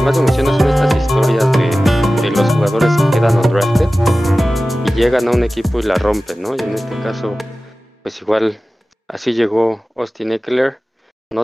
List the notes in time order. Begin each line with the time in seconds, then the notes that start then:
Already playing: C3
0.14 shaker
0.27 C4 G4 E5, kick, mid tom, open hi-hat, shaker
0.45 C3 D4, high agogo, shaker
0.59 D3 C4 G4 D5, kick, shaker
0.77 shaker
0.90 E4 C5, finger snap, kick, cross-stick, shaker
1.08 C3, high agogo, shaker
1.23 low woodblock, shaker
1.40 C3, shaker
1.53 D3 G3 C4 E4 F4 D5, finger snap, cross-stick, mid tom, high agogo, shaker
1.72 G2, shaker
1.86 A#2 D3 F3 A#3 D4 F4, kick, high tom, shaker
2.03 E4 C5, high tom, high agogo, shaker
2.17 D4 A#4, shaker
2.35 A#2 C4, high tom, shaker
2.49 mid tom, high agogo, low woodblock, shaker
2.67 shaker
2.80 F4 D5, mid tom, shaker
2.98 C3 D4, mid tom, high agogo, shaker
3.12 A#2 F4 C5, shaker
3.29 mid tom, shaker
3.43 D4 A#4, mid tom, shaker
3.61 A#2, high agogo, shaker
3.75 kick, floor tom, low woodblock, shaker
3.93 A#2, floor tom, shaker
4.06 D3 F3 A#3 E4 F4 C5, floor tom, open hi-hat, high agogo, shaker
4.24 G2, floor tom, shaker
4.38 C3 A3 B3 E4, kick, shaker
4.56 shaker
4.70 shaker
4.87 finger snap, kick, cross-stick, shaker
5.02 shaker
5.19 shaker
5.33 kick, shaker
5.50 shaker
5.65 kick, shaker
5.82 shaker
5.95 finger snap, kick, cross-stick, shaker
6.14 shaker
6.28 shaker
6.45 shaker
6.58 C3 A3 B3 E4, finger snap, cross-stick, shaker
6.77 shaker
6.91 C3 A3 B3 E4
7.40 finger snap, cross-stick
8.49 finger snap, cross-stick
8.81 finger snap, cross-stick
9.12 C3 A3 B3 E4, finger snap, cross-stick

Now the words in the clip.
más me emociona son estas historias de, de los jugadores que quedan undrafted y llegan a un equipo y la rompen, ¿no? Y en este caso, pues igual así llegó Austin Eckler, no